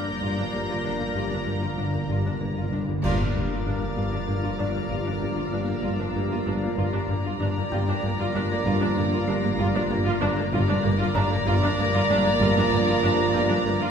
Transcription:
Already playing: synth drone G1, french horn section F3 A#3, synth texture A#4 D5 F5, violin section D5 A#5 G6 A#6, music box F6
0.03 timpani G2, cello section G2, viola section A#3
0.11 timpani G2
0.19 double bass section G1, timpani G2, analog synth bass G2, cello section G2, viola section F4
0.26 timpani G2
0.38 cello section G2, timpani G2, viola section D4
0.53 double bass section G1, analog synth bass G2, cello section G2, timpani G2, viola section A#3
0.63 timpani G2
0.69 cello section G2, timpani G2, viola section F4
0.78 timpani G2
0.84 double bass section G1, analog synth bass G2, cello section G2, timpani G2, viola section D4
1.00 cello section G2, timpani G2, viola section A#3
1.09 timpani G2
1.15 double bass section G1, analog synth bass G2, timpani G2, cello section G2, viola section F4
1.24 timpani G2
1.31 timpani G2, cello section G2, viola section D4
1.39 timpani G2
1.46 double bass section G1, analog synth bass G2, timpani G2, cello section G2, viola section A#3
1.54 timpani G2
1.61 timpani G2, cello section G2, viola section F4
1.69 timpani G2
1.76 double bass section G1, timpani G2, analog synth bass G2, cello section G2, viola section D4
1.84 timpani G2
1.91 timpani G2, viola section A#3
1.95 cello section G2, timpani G2
2.06 double bass section G1, timpani G2, analog synth bass G2, viola section F4
2.10 cello section G2, timpani G2
2.21 timpani G2
2.25 cello section G2, timpani G2, viola section D4
2.36 timpani G2
2.40 double bass section G1, analog synth bass G2, cello section G2, timpani G2, viola section A#3
2.50 timpani G2
2.56 cello section G2, timpani G2, viola section F4
2.66 timpani G2
2.72 double bass section G1, cello section G2, analog synth bass G2, timpani G2, viola section D4
2.81 timpani G2
2.88 cello section G2, timpani G2, viola section A#3
2.96 timpani G2
3.02 synth drone G1, double bass section G1, analog synth bass G2, cello section G2, french horn section F3 A#3, viola section F4, synth texture A#4 D5 F5, violin section D5 A#5 D6 A6, music box G6, concert bass drum, crash
3.20 cello section G2, viola section D4
3.34 double bass section G1, analog synth bass G2, cello section G2, viola section A#3
3.51 cello section G2, viola section F4
3.66 double bass section G1, analog synth bass G2, cello section G2, viola section D4, violin section F6
3.81 cello section G2, viola section A#3
3.96 double bass section G1, analog synth bass G2, cello section G2, viola section F4
4.12 cello section G2, viola section D4
4.27 double bass section G1, cello section G2, analog synth bass G2, viola section A#3
4.43 cello section G2, viola section F4
4.59 double bass section G1, cello section G2, analog synth bass G2, viola section D4, music box D5 D6
4.74 cello section G2, viola section A#3
4.89 double bass section G1, cello section G2, analog synth bass G2, viola section F4
5.06 cello section G2, viola section D4
5.21 double bass section G1, cello section G2, analog synth bass G2, viola section A#3
5.36 cello section G2, viola section F4
5.52 double bass section G1, cello section G2, analog synth bass G2, viola section D4
5.68 cello section G2, viola section A#3
5.75 violin section E6
5.83 double bass section G1, analog synth bass G2, cello section G2, viola section F4
5.99 cello section G2, viola section D4
6.15 double bass section G1, analog synth bass G2, cello section G2, viola section A#3
6.31 cello section G2, viola section F4
6.46 double bass section G1, analog synth bass G2, cello section G2, viola section D4
6.63 cello section G2, viola section A#3
6.77 double bass section G1, synth drone G1, cello section G2, analog synth bass G2, french horn section F3 A#3, viola section F4, synth texture A#4 D5 F5, violin section D5 A#5
6.93 cello section G2, viola section D4
7.08 double bass section G1, cello section G2, analog synth bass G2, viola section A#3
7.25 cello section G2, viola section F4
7.40 double bass section G1, analog synth bass G2, cello section G2, viola section D4
7.56 cello section G2, viola section A#3
7.71 double bass section G1, cello section G2, analog synth bass G2, viola section F4, music box G5 G6
7.87 cello section G2, viola section D4
8.03 double bass section G1, analog synth bass G2, cello section G2, viola section A#3
8.19 cello section G2, viola section F4
8.34 double bass section G1, analog synth bass G2, cello section G2, viola section D4
8.50 cello section G2, viola section A#3
8.65 double bass section G1, cello section G2, analog synth bass G2, viola section F4
8.81 cello section G2, viola section D4
8.96 double bass section G1, analog synth bass G2, cello section G2, viola section A#3
9.12 cello section G2, viola section F4
9.28 double bass section G1, cello section G2, analog synth bass G2, viola section D4, music box C7
9.43 cello section G2, viola section A#3
9.59 double bass section G1, cello section G2, analog synth bass G2, viola section F4
9.75 cello section G2, viola section D4
9.90 double bass section G1, analog synth bass G2, cello section G2, viola section A#3, music box A6
10.05 cello section G2, viola section F4
10.21 double bass section G1, analog synth bass G2, cello section G2, viola section D4
10.37 cello section G2, viola section A#3
10.52 synth drone G1, double bass section G1, analog synth bass G2, cello section G2, french horn section F3 A#3, viola section F4, synth texture A#4 D5 F5, violin section D5 A#5
10.68 cello section G2, viola section D4
10.83 double bass section G1, analog synth bass G2, cello section G2, viola section A#3
10.99 cello section G2, viola section F4
11.15 double bass section G1, cello section G2, analog synth bass G2, viola section D4, music box A#5 A#6
11.31 cello section G2, viola section A#3
11.46 double bass section G1, cello section G2, analog synth bass G2, viola section F4
11.63 cello section G2, viola section D4
11.78 double bass section G1, cello section G2, analog synth bass G2, viola section A#3
11.94 cello section G2, viola section F4
12.09 double bass section G1, analog synth bass G2, cello section G2, viola section D4
12.25 cello section G2, viola section A#3
12.41 double bass section G1, cello section G2, analog synth bass G2, viola section F4, music box A6
12.56 cello section G2, viola section D4
12.72 double bass section G1, cello section G2, analog synth bass G2, viola section A#3
12.88 cello section G2, viola section F4
13.03 double bass section G1, analog synth bass G2, cello section G2, viola section D4
13.18 cello section G2, viola section A#3
13.34 double bass section G1, cello section G2, analog synth bass G2, viola section F4, music box G6
13.49 cello section G2, viola section D4
13.65 double bass section G1, analog synth bass G2, cello section G2, viola section A#3
13.80 cello section G2, viola section F4

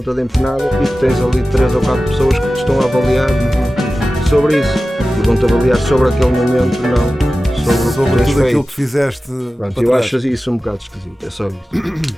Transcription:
0.33 fingered electric bass E1, clean electric guitar G4 D5 F#5, kick, closed hi-hat
0.46 closed hi-hat
0.58 clean electric guitar G4 D5 F#5, alto saxophone B4, closed hi-hat
0.71 fingered electric bass F#1, grand piano E3 G3 D4 F#4, clean electric guitar G4 D5 F#5, closed hi-hat
0.84 snare
0.96 muted clean electric guitar stroke, closed hi-hat
1.07 fingered electric bass A1, grand piano E3 G3 D4 A4, alto saxophone F#4, clean electric guitar G4 D5 F#5, snare, open hi-hat
1.21 muted clean electric guitar stroke, closed hi-hat
1.33 fingered electric bass G1, alto saxophone G4, muted clean electric guitar stroke, kick, closed hi-hat
1.45 muted clean electric guitar stroke, closed hi-hat
1.57 fingered electric bass A1, grand piano E3 G3 D4 F#4, clean electric guitar G4 D5 F#5, alto saxophone A4, kick, closed hi-hat
1.69 muted clean electric guitar stroke, snare, closed hi-hat
1.81 fingered electric bass B1, clean electric guitar G4 D5 F#5, snare
1.93 grand piano E3 G3 D4 F#4, muted clean electric guitar stroke, closed hi-hat
2.06 fingered electric bass F#1, muted clean electric guitar stroke, closed hi-hat
2.18 clean electric guitar G4 D5 F#5, snare, closed hi-hat
2.31 fingered electric bass G1, clean electric guitar G4 B4 F#5, alto saxophone B4, kick, closed hi-hat
2.42 grand piano D3 G3 B3 F#4, closed hi-hat
2.55 clean electric guitar G4 B4 F#5, closed hi-hat
2.67 fingered electric bass A1, clean electric guitar G4 B4 F#5, snare, closed hi-hat
2.80 alto saxophone D5, snare
2.92 grand piano D3 G3 B3 F#4, muted clean electric guitar stroke, closed hi-hat
3.03 fingered electric bass F#1, clean electric guitar G4 B4 F#5, open hi-hat
3.15 muted clean electric guitar stroke, closed hi-hat
3.28 fingered electric bass G1, grand piano D3 G3 B3 F#4, muted clean electric guitar stroke, kick, closed hi-hat
3.40 muted clean electric guitar stroke, closed hi-hat
3.52 fingered electric bass B1, clean electric guitar G4 B4 F#5, kick, closed hi-hat
3.65 muted clean electric guitar stroke, closed hi-hat
3.76 grand piano D3 G3 B3 F#4, clean electric guitar G4 B4 F#5, snare
3.90 fingered electric bass G1, muted clean electric guitar stroke, closed hi-hat
4.00 fingered electric bass F#1, grand piano E3 G3 A#3 F#4, muted clean electric guitar stroke, closed hi-hat
4.14 fingered electric bass F1, clean electric guitar G4 A#4 E5, snare, closed hi-hat
4.26 fingered electric bass F#1, clean electric guitar G4 A#4 E5, kick, closed hi-hat
4.38 closed hi-hat
4.50 clean electric guitar G4 A#4, alto saxophone C#5, closed hi-hat
4.55 clean electric guitar E5
4.62 fingered electric bass G1, grand piano E3 G3 A#3 F#4, clean electric guitar G4 A#4 E5, closed hi-hat
4.76 snare
4.88 muted clean electric guitar stroke, closed hi-hat
4.98 fingered electric bass A#1, grand piano E3 F#3 G3 A#3, clean electric guitar G4 A#4, alto saxophone G4, open hi-hat
5.03 clean electric guitar E5
5.12 muted clean electric guitar stroke, closed hi-hat
5.24 fingered electric bass G1, muted clean electric guitar stroke, kick, closed hi-hat
5.36 muted clean electric guitar stroke, closed hi-hat
5.47 fingered electric bass A#1, grand piano E3 G3 A#3 C#4, clean electric guitar G4 A#4 E5, kick, closed hi-hat
5.60 muted clean electric guitar stroke, closed hi-hat
5.73 fingered electric bass F#1, clean electric guitar G#4 A#4 E5, alto saxophone G#4, snare
5.84 grand piano E3 G#3 A#3 F#4, muted clean electric guitar stroke, closed hi-hat
5.97 fingered electric bass C#2, muted clean electric guitar stroke, closed hi-hat
6.10 clean electric guitar G#4 A#4 E5, snare, closed hi-hat
6.22 fingered electric bass D2, clean electric guitar F#4 C5 E5, alto saxophone F#4, kick, closed hi-hat
6.33 grand piano E3 C4 D4 F#4, closed hi-hat
6.47 clean electric guitar F#4 C5 E5, closed hi-hat
6.58 fingered electric bass F#2, clean electric guitar F#4 C5 E5, snare, closed hi-hat
6.72 snare
6.83 grand piano E3 C4 D4 A4, muted clean electric guitar stroke, closed hi-hat
6.95 fingered electric bass D2, clean electric guitar F#4 C5 E5, kick, snare, open hi-hat
7.08 muted clean electric guitar stroke, closed hi-hat
7.20 fingered electric bass D3, grand piano E3 C4 D4 A4, kick, closed hi-hat
7.33 fingered electric bass F#2, muted clean electric guitar stroke, closed hi-hat
7.44 clean electric guitar F#4 C5 E5, kick, closed hi-hat
7.57 fingered electric bass D2, muted clean electric guitar stroke, snare, closed hi-hat
7.68 fingered electric bass C2, grand piano E3 C4 D4 F#4, clean electric guitar F#4 C5 E5, snare
7.81 fingered electric bass D2, muted clean electric guitar stroke, closed hi-hat
7.93 muted clean electric guitar stroke, open hi-hat
8.04 fingered electric bass F#2, grand piano E3 C4 D4 F#4, clean electric guitar F#4 C5 E5, snare, closed hi-hat
8.17 fingered electric bass G1, grand piano F#3 B3 D4 G4, clean electric guitar F#4 B4 D5, alto saxophone G4, kick, open hi-hat

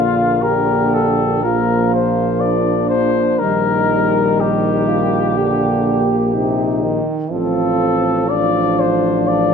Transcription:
Already playing: tuba A#1, trombone D3, trombone section A#3, flugelhorn F4, cornet F4
0.42 trombone D3, flugelhorn G4, cornet A#4
0.94 cornet A4
1.43 trombone F3, trombone section A#3, flugelhorn F4, cornet A#4
1.94 cornet C5
2.40 flugelhorn D4, cornet D5
2.89 cornet C5
3.39 tuba A#1, trombone D#3, trombone section G3, cornet A#4
3.43 flugelhorn D#4
3.90 trombone section G3
4.40 flugelhorn D#4, cornet G4
4.88 flugelhorn F4
5.36 trombone D3, trombone section A#3, flugelhorn G4
6.34 trombone C3, trombone section D#4
6.83 trombone D#3
7.31 tuba A1, trombone F3, trombone section C4, flugelhorn F4, cornet A4
8.28 trombone F3, trombone section D4, flugelhorn F4, cornet D5
8.80 cornet C5
9.26 flugelhorn F4, cornet D5

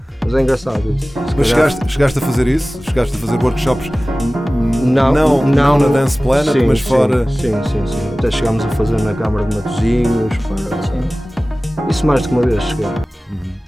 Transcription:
0.22 synth arpeggio sound C#3, kick
0.36 synth arpeggio sound D#3
0.48 synth arpeggio sound F3, open hi-hat
0.62 synth arpeggio sound F#3
0.75 synth arpeggio sound A#3, kick
0.89 synth arpeggio sound C#3
1.02 synth arpeggio sound D#3, open hi-hat
1.15 grand piano D#3 F#3 C#4 F4, synth arpeggio sound F3
1.28 synth arpeggio sound C#3, kick
1.43 synth arpeggio sound D#3
1.54 grand piano D#3 F#3 C#4 F#4, synth arpeggio sound F3, open hi-hat
1.69 synth arpeggio sound F#3
1.81 synth arpeggio sound A#3, kick
1.96 synth arpeggio sound C#3
2.07 synth arpeggio sound D#3, open hi-hat
2.21 grand piano D#3 F#3 C#4 F4, synth arpeggio sound F3
2.34 synth arpeggio sound C#3, kick
2.48 synth arpeggio sound D#3
2.61 synth arpeggio sound F3, open hi-hat
2.74 synth arpeggio sound F#3
2.87 synth arpeggio sound A#3, kick
3.01 synth arpeggio sound C#3
3.13 synth arpeggio sound D#3, open hi-hat
3.27 grand piano D#3 F#3 C#4 G#4, synth arpeggio sound F3
3.40 synth arpeggio sound C#3, grand piano D#3 F#3 C#4 F4, kick
3.54 synth arpeggio sound D#3
3.67 synth arpeggio sound F3, open hi-hat
3.81 synth arpeggio sound F#3
3.93 synth arpeggio sound A#3, kick
4.07 synth arpeggio sound C#3, grand piano D#3 F#3 C#4 F4
4.20 synth arpeggio sound D#3, open hi-hat
4.34 grand piano C#3 G#3 A#3 F4, synth arpeggio sound F3
4.47 synth arpeggio sound C#3, kick
4.61 synth arpeggio sound F3
4.73 synth arpeggio sound G#3, open hi-hat
4.87 synth arpeggio sound A#3
5.00 synth arpeggio sound C#4, kick
5.13 synth arpeggio sound C#3
5.26 synth arpeggio sound F3, open hi-hat
5.40 grand piano C#3 G#3 A#3 F4, synth arpeggio sound G#3
5.53 synth arpeggio sound C#3, kick
5.67 synth arpeggio sound F3
5.79 grand piano C#3 G#3 A#3 G#4, synth arpeggio sound G#3, open hi-hat
5.94 synth arpeggio sound A#3
6.06 synth arpeggio sound C#4, kick
6.20 synth arpeggio sound C#3
6.33 synth arpeggio sound F3, open hi-hat
6.46 grand piano C#3 G#3 A#3 F4, synth arpeggio sound G#3
6.59 synth arpeggio sound C#3, kick
6.73 synth arpeggio sound F3
6.86 synth arpeggio sound G#3, open hi-hat
7.00 synth arpeggio sound A#3
7.13 synth arpeggio sound C#4, kick
7.26 synth arpeggio sound C#3
7.39 synth arpeggio sound F3, open hi-hat
7.53 grand piano C#3 G#3 A#3 A#4, synth arpeggio sound G#3
7.65 grand piano C#3 G#3 A#3 F4, synth arpeggio sound C#3, kick
7.79 synth arpeggio sound F3
7.92 synth arpeggio sound G#3, open hi-hat
8.06 synth arpeggio sound A#3
8.19 synth arpeggio sound C#4, kick
8.32 grand piano C#3 G#3 A#3 F4, synth arpeggio sound C#3
8.45 synth arpeggio sound F3, open hi-hat
8.59 grand piano D#3 F#3 C#4 F4, synth arpeggio sound G#3
8.71 synth arpeggio sound C#3, kick
8.85 synth arpeggio sound D#3
8.98 synth arpeggio sound F3, open hi-hat
9.12 synth arpeggio sound F#3
9.24 synth arpeggio sound A#3, kick
9.38 synth arpeggio sound D#4
9.51 synth arpeggio sound D#3, open hi-hat
9.65 grand piano D#3 F#3 C#4 F4, synth arpeggio sound F3
9.78 synth arpeggio sound C#3, kick
9.92 synth arpeggio sound D#3
10.04 grand piano D#3 F#3 C#4 F#4, synth arpeggio sound F3, open hi-hat
10.18 synth arpeggio sound F#3
10.31 synth arpeggio sound A#3, kick
10.45 synth arpeggio sound D#4
10.57 synth arpeggio sound D#3, open hi-hat
10.71 grand piano D#3 F#3 C#4 F4, synth arpeggio sound F3
10.84 synth arpeggio sound C#3, kick
10.98 synth arpeggio sound D#3
11.10 synth arpeggio sound F3, open hi-hat
11.25 synth arpeggio sound F#3
11.37 synth arpeggio sound A#3, kick
11.51 synth arpeggio sound D#4
11.64 synth arpeggio sound D#3, open hi-hat
11.77 grand piano D#3 F#3 C#4 G#4, synth arpeggio sound F3
11.89 synth arpeggio sound C#3, grand piano D#3 F#3 C#4 F4, kick
12.04 synth arpeggio sound D#3
12.16 synth arpeggio sound F3, open hi-hat
12.31 synth arpeggio sound F#3
12.43 synth arpeggio sound A#3, kick
12.57 grand piano D#3 F#3 C#4 F4, synth arpeggio sound D#4
12.70 synth arpeggio sound D#3, open hi-hat
12.83 grand piano C#3 G#3 A#3 F4, synth arpeggio sound F3
12.96 synth arpeggio sound C#3, kick

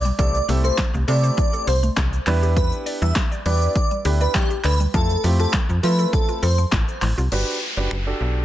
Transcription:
Already playing: fm bass B1
0.05 synth arpeggio sound G3, shaker
0.19 fm bass C2, grand piano A3 C4 E4 G4 A4, synth arpeggio sound A4, digital synth lead D5, kick, closed hi-hat, shaker
0.34 shaker
0.48 fm bass C2, synth arpeggio sound A3, grand piano A3 C4 E4 G4 A4, open hi-hat, shaker
0.64 synth arpeggio sound A4, digital synth lead C5, shaker
0.78 synth arpeggio sound C5, kick, snare, clap, closed hi-hat, shaker
0.94 fm bass C2, synth arpeggio sound A3, shaker
1.08 fm bass C3, grand piano A3 C4 E4 G4 A4, synth arpeggio sound A4, digital synth lead D5, open hi-hat, shaker
1.23 synth arpeggio sound C5, shaker
1.37 synth arpeggio sound A3, digital synth lead D5, kick, closed hi-hat, shaker
1.53 synth arpeggio sound A4, shaker
1.67 fm bass C2, digital synth lead C5, synth arpeggio sound C5, open hi-hat, shaker
1.83 synth arpeggio sound A3, shaker
1.97 fm bass C2, synth arpeggio sound A4, kick, snare, clap, closed hi-hat, shaker
2.13 shaker
2.27 fm bass E2, synth arpeggio sound G3, grand piano B3 D4 E4 G4 B4, clap, open hi-hat, shaker
2.43 synth arpeggio sound G4, shaker
2.56 synth arpeggio sound G3, digital synth lead B4, kick, closed hi-hat, shaker
2.72 shaker
2.86 synth arpeggio sound D5, open hi-hat, shaker
3.02 fm bass E2, synth arpeggio sound G3, digital synth lead E5, shaker
3.15 synth arpeggio sound G4, kick, snare, clap, closed hi-hat, shaker
3.32 synth arpeggio sound D5, shaker
3.45 fm bass E2, synth arpeggio sound G3, grand piano B3 D4 E4 G4 B4, digital synth lead D5, open hi-hat, shaker
3.61 shaker
3.75 digital synth lead D5, kick, closed hi-hat, shaker
3.91 synth arpeggio sound G3, shaker
4.05 fm bass D2, grand piano B3 D4 E4 G4 B4, synth arpeggio sound G4, open hi-hat, shaker
4.21 digital synth lead B4, synth arpeggio sound D5, shaker
4.34 synth arpeggio sound G3, digital synth lead G4, kick, snare, clap, closed hi-hat, shaker
4.50 synth arpeggio sound G4, shaker
4.64 fm bass D2, digital synth lead B4, synth arpeggio sound D5, clap, open hi-hat, shaker
4.80 synth arpeggio sound G3, shaker
4.94 fm bass F2, grand piano A3 C4 E4 F4 A4, synth arpeggio sound F4, digital synth lead A4, kick, closed hi-hat, shaker
5.10 shaker
5.24 fm bass F2, synth arpeggio sound F3, grand piano A3 C4 E4 F4 G4, open hi-hat, shaker
5.39 synth arpeggio sound F4, digital synth lead A4, shaker
5.53 synth arpeggio sound A4, kick, snare, clap, closed hi-hat, shaker
5.69 fm bass F2, synth arpeggio sound F3, shaker
5.83 fm bass F3, grand piano A3 C4 E4 F4 A4, synth arpeggio sound F4, digital synth lead B4, open hi-hat, shaker
5.99 synth arpeggio sound A4, shaker
6.13 synth arpeggio sound F3, digital synth lead A4, kick, closed hi-hat, shaker
6.29 synth arpeggio sound F4, shaker
6.43 fm bass F2, synth arpeggio sound A4, digital synth lead C5, open hi-hat, shaker
6.58 synth arpeggio sound F3, shaker
6.72 fm bass A1, synth arpeggio sound F4, kick, snare, clap, closed hi-hat, shaker
6.88 shaker
7.02 fm bass A1, synth arpeggio sound F3, clap, open hi-hat, shaker
7.18 fm bass C2, synth arpeggio sound F4, shaker
7.32 fm bass G1, grand piano D4 F#4 G4 B4, crash, downlifter
7.77 fm bass F#1, grand piano D4 F#4 G4 B4
7.91 fm bass F#1, finger snap
8.07 grand piano D4 F#4 G4 A4
8.21 fm bass B1

